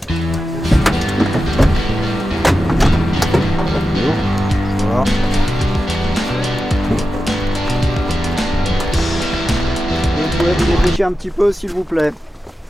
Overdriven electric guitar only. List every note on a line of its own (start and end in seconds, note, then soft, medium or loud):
0.10 1.19 E3 medium
0.65 1.46 G3 medium
0.93 1.74 B3 medium
1.20 2.29 E3 medium
1.47 2.02 G3 medium
1.75 3.13 B3 medium
2.03 2.85 G3 medium
2.31 3.39 E3 medium
2.85 3.67 G3 medium
3.13 3.95 B3 medium
3.40 4.23 E3 medium
3.67 5.59 G3 medium
3.95 5.05 B3 medium
4.23 4.49 G2 medium
4.50 5.88 G2 medium
5.06 5.87 B3 medium
5.32 6.13 D4 medium
5.59 6.98 G3 medium
5.88 6.41 B3 medium
6.15 7.53 D4 medium
6.42 7.26 B3 medium
6.71 8.09 G2 medium
7.27 8.09 B3 medium
7.56 8.36 D4 medium
7.82 8.92 G3 medium
8.10 8.64 B3 medium
8.37 8.92 D4 medium
8.65 8.93 B3 medium
8.92 9.19 E3 medium
8.92 9.20 G3 medium
8.92 9.21 B3 medium
8.92 9.21 E4 medium
9.19 9.47 E3 medium
9.19 9.36 G3 medium
9.19 9.34 B3 medium
9.19 9.33 E4 medium
9.33 9.48 G3 medium
9.33 9.49 B3 medium
9.33 9.49 E4 medium
9.47 9.89 E3 medium
9.47 9.63 G3 medium
9.47 9.62 B3 medium
9.47 9.59 E4 medium
9.61 9.91 G3 medium
9.61 9.90 B3 medium
9.61 9.87 E4 medium
9.88 10.18 G3 medium
9.88 10.17 B3 medium
9.88 10.15 E4 medium
10.16 10.31 G3 medium
10.16 10.32 B3 medium
10.16 10.33 E4 medium
10.30 10.56 E3 medium
10.30 10.46 G3 medium
10.30 10.45 B3 medium
10.30 10.43 E4 medium
10.44 10.58 G3 medium
10.44 10.59 B3 medium
10.44 10.59 E4 medium
10.57 10.83 E3 medium
10.57 10.85 G3 medium
10.57 10.86 B3 loud
10.57 10.86 E4 loud
10.85 10.96 E3 medium
10.85 10.96 G3 medium
10.85 10.96 B3 medium
10.85 10.96 E4 medium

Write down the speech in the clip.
Merci. Toujours. Bonjour. Mettez en ligne ici s'il vous plaît. Est-ce que vous pouvez vous dépêcher un petit peu, s'il vous plaît?